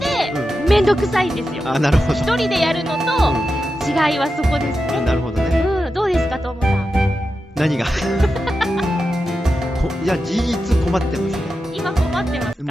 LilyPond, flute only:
\new Staff \with { instrumentName = "Flute" } { \time 4/4 \key e \phrygian \tempo 4 = 96 f''8 d''4 r4. e''8. e''16~ | e''8 a''4. f''8. f''8. e''8 | e''16 r16 e''16 e''16 r8. e''16 r8 g''16 r16 g''16 r8. | \key c \major r8. f''16 e''16 f''16 g''16 aes''16 a''16 g''16 f''16 f''4~ f''16~ |
f''16 r2 r8. e''8 d''8 | }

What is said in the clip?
意味で、うめんどくさいんですよ。あ、なるほど。一人でやるのと、うん。違いはそこですね。なるほどね。うん、どうですか、ともさん。何が？こいや、事実困ってますね。今困ってますか？